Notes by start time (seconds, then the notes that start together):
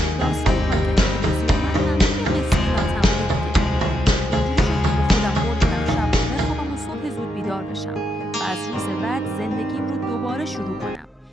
Already playing: D#2 A#3 D#4 G#4
0.20 A#3 D#4 G#4, floor tom
0.46 G1 G3 C4 D#4 G4, kick, floor tom, tambourine
0.72 floor tom, tambourine
0.97 G3 C4 D#4 G4, kick, snare, tambourine
1.22 C4 D#4 G4, floor tom, tambourine
1.48 G2 G3 C4 D#4 G4, kick, floor tom, tambourine
1.74 G2 C4 D#4 G4, floor tom, tambourine
2.00 kick, snare, tambourine
2.25 C4 D#4 G4, floor tom
2.52 F1 F2 C3 F3 G#3 C4 G#4, kick, floor tom, tambourine
2.77 floor tom, tambourine
3.02 F3 G#3 C4 G#4, kick, snare, tambourine
3.29 floor tom, tambourine
3.54 C2 F2 C3 F3 G#3 C4 G#4, kick, floor tom, tambourine
3.79 C2 F3 G#3 C4 G#4, floor tom, tambourine
4.06 kick, snare, tambourine
4.32 F3 G#3 C4 G#4, floor tom, tambourine
4.57 C#2 C#3 F3 G#3 C#4 G#4, kick, floor tom, tambourine
4.84 floor tom, tambourine
5.09 F3 G#3 C#4 G#4, kick, snare, tambourine
5.35 G#3 C#4 G#4, floor tom, tambourine
5.60 D#2 D#3 A#3 D#4 G#4, kick, floor tom, tambourine
5.86 A#1 A#3 D#4 G#4, floor tom, tambourine
6.13 kick, snare, tambourine
6.37 A#3 D#4 G#4, floor tom, tambourine
6.65 G#2 G#4
6.92 A#3
7.17 D#3
7.44 A#3
7.68 G#2
7.96 G#4
8.20 G#3
8.34 A#3
8.47 G#4
8.72 G2 D#3 C4 D#4 G4
8.99 C4
9.25 D#3
9.51 C4
9.75 G2
10.02 G4
10.29 C4
10.54 G4
10.79 F2 F3 G#3 C4 G#4